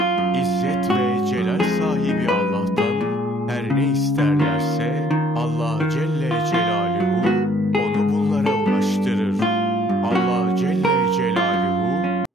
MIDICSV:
0, 0, Header, 1, 2, 480
1, 0, Start_track
1, 0, Tempo, 705882
1, 1083, Time_signature, 4, 2, 24, 8
1, 4438, Tempo, 714286
1, 8287, End_track
2, 0, Start_track
2, 0, Title_t, "Hollow-body jazz guitar"
2, 0, Program_c, 0, 26
2, 0, Note_on_c, 0, 42, 60
2, 0, Note_on_c, 0, 54, 39
2, 0, Note_on_c, 0, 58, 31
2, 0, Note_on_c, 0, 61, 40
2, 0, Note_on_c, 0, 65, 77
2, 112, Note_off_c, 0, 42, 0
2, 120, Note_on_c, 0, 42, 59
2, 454, Note_off_c, 0, 61, 0
2, 462, Note_on_c, 0, 61, 37
2, 603, Note_off_c, 0, 42, 0
2, 606, Note_on_c, 0, 44, 52
2, 610, Note_off_c, 0, 65, 0
2, 612, Note_on_c, 0, 66, 83
2, 932, Note_off_c, 0, 44, 0
2, 935, Note_on_c, 0, 42, 60
2, 1070, Note_off_c, 0, 54, 0
2, 1071, Note_off_c, 0, 58, 0
2, 1072, Note_off_c, 0, 61, 0
2, 1081, Note_off_c, 0, 42, 0
2, 1084, Note_on_c, 0, 41, 57
2, 1085, Note_off_c, 0, 66, 0
2, 1088, Note_on_c, 0, 68, 81
2, 1089, Note_on_c, 0, 53, 41
2, 1094, Note_on_c, 0, 56, 43
2, 1102, Note_on_c, 0, 63, 42
2, 1411, Note_off_c, 0, 63, 0
2, 1420, Note_on_c, 0, 63, 46
2, 1550, Note_off_c, 0, 68, 0
2, 1553, Note_on_c, 0, 71, 91
2, 1560, Note_off_c, 0, 41, 0
2, 1564, Note_on_c, 0, 42, 59
2, 1880, Note_off_c, 0, 42, 0
2, 1883, Note_off_c, 0, 71, 0
2, 1883, Note_on_c, 0, 44, 62
2, 1890, Note_on_c, 0, 68, 84
2, 2022, Note_off_c, 0, 53, 0
2, 2024, Note_off_c, 0, 63, 0
2, 2036, Note_off_c, 0, 44, 0
2, 2044, Note_on_c, 0, 46, 65
2, 2514, Note_off_c, 0, 46, 0
2, 2517, Note_on_c, 0, 49, 56
2, 2841, Note_off_c, 0, 49, 0
2, 2844, Note_on_c, 0, 50, 59
2, 2988, Note_on_c, 0, 51, 58
2, 2991, Note_off_c, 0, 56, 0
2, 2994, Note_on_c, 0, 58, 35
2, 2996, Note_off_c, 0, 50, 0
2, 2998, Note_off_c, 0, 68, 0
2, 3000, Note_on_c, 0, 61, 45
2, 3003, Note_on_c, 0, 65, 45
2, 3464, Note_off_c, 0, 51, 0
2, 3472, Note_on_c, 0, 51, 73
2, 3938, Note_off_c, 0, 51, 0
2, 3946, Note_on_c, 0, 51, 62
2, 4283, Note_off_c, 0, 65, 0
2, 4291, Note_on_c, 0, 65, 44
2, 4434, Note_off_c, 0, 51, 0
2, 4436, Note_on_c, 0, 53, 56
2, 4441, Note_off_c, 0, 65, 0
2, 4449, Note_on_c, 0, 65, 74
2, 4754, Note_off_c, 0, 53, 0
2, 4757, Note_on_c, 0, 54, 60
2, 4899, Note_off_c, 0, 58, 0
2, 4903, Note_off_c, 0, 61, 0
2, 4911, Note_on_c, 0, 44, 63
2, 4912, Note_off_c, 0, 54, 0
2, 4914, Note_on_c, 0, 51, 46
2, 4920, Note_on_c, 0, 59, 46
2, 4923, Note_off_c, 0, 65, 0
2, 4933, Note_on_c, 0, 66, 81
2, 5041, Note_off_c, 0, 66, 0
2, 5258, Note_on_c, 0, 68, 82
2, 5381, Note_off_c, 0, 44, 0
2, 5389, Note_on_c, 0, 44, 67
2, 5732, Note_off_c, 0, 68, 0
2, 5740, Note_on_c, 0, 69, 85
2, 5856, Note_off_c, 0, 44, 0
2, 5861, Note_off_c, 0, 59, 0
2, 5869, Note_on_c, 0, 43, 55
2, 5870, Note_off_c, 0, 51, 0
2, 5873, Note_on_c, 0, 55, 41
2, 5880, Note_on_c, 0, 59, 42
2, 5883, Note_on_c, 0, 62, 35
2, 6359, Note_off_c, 0, 43, 0
2, 6363, Note_on_c, 0, 45, 50
2, 6371, Note_off_c, 0, 69, 0
2, 6383, Note_on_c, 0, 65, 79
2, 6696, Note_off_c, 0, 45, 0
2, 6700, Note_on_c, 0, 43, 54
2, 6827, Note_off_c, 0, 55, 0
2, 6831, Note_off_c, 0, 62, 0
2, 6832, Note_off_c, 0, 59, 0
2, 6839, Note_off_c, 0, 43, 0
2, 6842, Note_on_c, 0, 42, 57
2, 6848, Note_on_c, 0, 54, 37
2, 6851, Note_on_c, 0, 58, 35
2, 6858, Note_off_c, 0, 65, 0
2, 6860, Note_on_c, 0, 61, 44
2, 6875, Note_on_c, 0, 66, 84
2, 7325, Note_off_c, 0, 42, 0
2, 7333, Note_on_c, 0, 42, 67
2, 7339, Note_off_c, 0, 66, 0
2, 7341, Note_on_c, 0, 70, 91
2, 7661, Note_off_c, 0, 70, 0
2, 7688, Note_on_c, 0, 65, 87
2, 7796, Note_off_c, 0, 42, 0
2, 7804, Note_on_c, 0, 42, 62
2, 8134, Note_off_c, 0, 61, 0
2, 8142, Note_on_c, 0, 61, 40
2, 8273, Note_off_c, 0, 42, 0
2, 8287, Note_off_c, 0, 54, 0
2, 8287, Note_off_c, 0, 58, 0
2, 8287, Note_off_c, 0, 61, 0
2, 8287, Note_off_c, 0, 65, 0
2, 8287, End_track
0, 0, End_of_file